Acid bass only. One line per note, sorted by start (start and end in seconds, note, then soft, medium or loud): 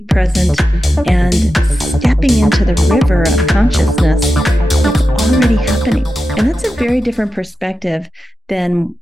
0.11 0.15 D3 medium
0.24 0.30 E3 medium
0.35 0.43 D3 medium
0.49 0.55 D3 loud
0.59 0.71 F4 medium
0.73 0.79 F3 medium
0.84 0.95 D2 loud
0.97 1.03 D4 loud
1.08 1.12 D3 loud
1.21 1.27 C3 medium
1.32 1.47 A3 medium
1.46 1.54 D3 medium
1.56 1.67 F4 medium
1.70 1.76 D3 medium
1.80 1.91 D2 loud
1.94 1.97 D3 medium
2.04 2.09 D3 loud
2.18 2.24 E3 medium
2.29 2.36 D3 medium
2.42 2.48 D3 loud
2.53 2.64 F4 medium
2.66 2.72 F3 medium
2.77 2.88 D2 loud
2.91 2.97 D4 loud
3.01 3.06 D3 loud
3.15 3.21 C3 medium
3.25 3.41 A3 medium
3.39 3.48 D3 medium
3.50 3.61 F4 medium
3.63 3.69 D3 medium
3.74 3.85 D2 loud
3.87 3.91 D3 medium
3.98 4.03 D3 medium
4.12 4.17 E3 medium
4.22 4.30 D3 medium
4.36 4.42 D3 loud
4.46 4.58 F4 medium
4.60 4.66 F3 medium
4.71 4.82 D2 loud
4.84 4.90 D4 loud
4.95 4.99 D3 loud
5.08 5.14 C3 medium
5.19 5.34 A3 medium
5.33 5.41 D3 medium
5.43 5.54 F4 medium
5.57 5.63 D3 medium
5.67 5.79 D2 loud
5.81 5.85 D3 medium
5.92 5.96 D3 loud
6.05 6.11 E3 medium
6.16 6.23 D3 medium
6.29 6.35 D3 loud
6.40 6.51 F4 medium
6.54 6.59 F3 medium
6.64 6.75 D2 loud
6.78 6.84 D4 loud
6.88 6.93 D3 loud
7.02 7.08 C3 medium
7.13 7.20 D4 loud
7.26 7.38 D4 medium
7.37 7.44 C4 medium
7.50 7.56 D3 loud
7.61 7.68 D3 medium
7.75 7.83 D3 medium